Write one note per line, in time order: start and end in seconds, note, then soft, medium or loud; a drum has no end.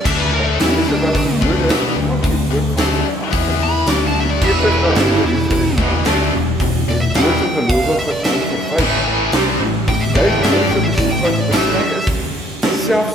0.05 0.56 D2 loud
0.05 0.59 D3 medium
0.05 0.59 A3 loud
0.05 0.59 D4 loud
0.05 0.19 E5 loud
0.05 kick loud
0.05 crash loud
0.17 0.31 B4 medium
0.33 0.47 A#4 medium
0.47 0.60 A4 medium
0.59 0.85 E2 medium
0.59 0.86 E3 medium
0.59 0.87 B3 medium
0.59 0.87 E4 medium
0.59 snare loud
0.59 open hi-hat medium
0.87 1.13 D2 medium
0.87 1.09 D3 medium
0.87 1.09 A3 medium
0.87 1.40 D4 loud
1.14 1.40 D2 medium
1.14 1.36 D3 medium
1.14 1.36 A3 medium
1.14 kick medium
1.14 open hi-hat medium
1.41 1.67 D2 medium
1.41 1.68 D3 medium
1.41 1.68 A3 medium
1.41 1.68 D4 loud
1.41 kick loud
1.69 1.95 B2 loud
1.69 1.96 B3 medium
1.69 1.96 F#4 medium
1.69 1.96 B4 loud
1.69 snare loud
1.69 open hi-hat medium
1.96 2.21 D2 medium
1.96 2.18 D3 medium
1.96 2.18 A3 medium
2.23 2.49 D2 medium
2.23 2.45 D3 medium
2.23 2.45 A3 medium
2.23 kick loud
2.23 open hi-hat medium
2.49 2.75 D2 medium
2.49 2.72 D3 medium
2.49 2.73 A3 medium
2.77 3.03 D2 medium
2.77 3.04 D3 medium
2.77 3.04 A3 medium
2.77 3.05 D4 medium
2.77 snare loud
2.77 open hi-hat medium
3.31 3.84 E2 loud
3.31 3.85 E3 loud
3.31 3.86 B3 medium
3.31 3.86 E4 medium
3.31 kick loud
3.31 open hi-hat medium
3.63 3.88 B5 loud
3.86 4.37 D2 loud
3.86 4.41 D3 medium
3.86 4.41 A3 loud
3.86 4.41 D4 medium
3.86 snare loud
3.86 open hi-hat medium
3.90 4.02 D6 medium
4.07 4.17 A5 medium
4.20 4.30 E5 medium
4.30 4.44 D5 medium
4.41 4.93 E1 loud
4.41 4.95 E2 medium
4.41 4.96 B2 loud
4.41 4.96 E3 loud
4.41 4.56 E5 medium
4.41 kick loud
4.41 crash medium
4.59 4.70 B4 medium
4.72 4.84 B4 medium
4.84 4.96 G4 medium
4.95 5.21 G1 medium
4.95 5.23 G2 medium
4.95 5.23 D3 medium
4.95 5.23 G3 medium
4.95 5.23 E4 medium
4.95 snare loud
4.95 open hi-hat medium
5.23 5.49 E1 medium
5.23 5.46 E2 medium
5.23 5.46 B2 medium
5.23 5.78 E4 medium
5.50 5.76 E1 medium
5.50 5.74 E2 medium
5.50 5.74 B2 medium
5.50 kick loud
5.50 open hi-hat medium
5.78 6.03 E1 medium
5.78 6.05 E2 loud
5.78 6.05 B2 medium
5.78 6.06 E3 loud
5.78 kick loud
6.05 6.31 D2 loud
6.05 6.32 D3 medium
6.05 6.33 A3 medium
6.05 6.33 D4 loud
6.05 snare loud
6.05 open hi-hat medium
6.32 6.58 E1 medium
6.32 6.55 E2 medium
6.32 6.55 B2 medium
6.60 6.86 E1 medium
6.60 6.83 E2 medium
6.60 6.83 B2 medium
6.60 kick medium
6.60 open hi-hat medium
6.88 7.13 E1 medium
6.88 7.10 E2 medium
6.88 7.10 B2 medium
6.88 7.01 D5 loud
7.01 7.15 E5 medium
7.14 7.40 E1 medium
7.14 7.42 E2 medium
7.14 7.42 B2 medium
7.14 7.42 E3 medium
7.14 7.73 G5 loud
7.14 snare loud
7.14 open hi-hat medium
7.69 7.95 F5 loud
7.69 kick loud
7.69 open hi-hat medium
7.99 8.11 E5 medium
8.11 8.24 D5 medium
8.24 8.77 E5 loud
8.24 snare loud
8.24 open hi-hat medium
8.78 9.30 A1 loud
8.78 9.33 A2 loud
8.78 9.33 E3 loud
8.78 9.34 A3 loud
8.78 kick loud
8.78 crash loud
9.32 9.58 C2 medium
9.32 9.60 C3 medium
9.32 9.61 G3 medium
9.32 9.61 C4 medium
9.32 snare loud
9.32 open hi-hat medium
9.59 9.85 A1 medium
9.59 9.83 A2 medium
9.59 9.83 E3 medium
9.88 10.14 A1 medium
9.88 10.10 A2 medium
9.88 10.10 E3 medium
9.88 10.02 G5 loud
9.88 kick loud
9.88 open hi-hat medium
10.01 10.14 E5 medium
10.15 10.40 A1 medium
10.15 10.42 A2 loud
10.15 10.42 E3 loud
10.15 10.43 A3 loud
10.15 10.29 D5 medium
10.15 kick loud
10.27 10.42 G5 medium
10.41 10.68 G2 loud
10.41 10.70 G3 medium
10.41 10.70 D4 loud
10.41 10.71 G4 medium
10.41 10.54 E5 medium
10.41 snare loud
10.41 open hi-hat medium
10.54 10.69 D5 loud
10.69 10.95 A1 medium
10.69 10.93 A2 medium
10.69 10.94 E3 medium
10.69 10.84 G5 medium
10.84 10.95 E5 loud
10.95 11.23 A1 medium
10.95 11.20 A2 medium
10.95 11.20 E3 medium
10.95 11.10 D5 medium
10.95 kick loud
10.95 open hi-hat medium
11.12 11.25 G5 medium
11.24 11.50 A1 medium
11.24 11.47 A2 medium
11.24 11.47 E3 medium
11.24 11.40 E5 loud
11.40 11.54 D5 medium
11.51 11.78 A1 medium
11.51 11.79 A2 medium
11.51 11.79 E3 medium
11.51 11.80 A3 loud
11.51 12.07 E5 medium
11.51 snare loud
11.51 open hi-hat medium
12.07 kick loud
12.07 open hi-hat medium
12.62 snare loud
12.62 open hi-hat medium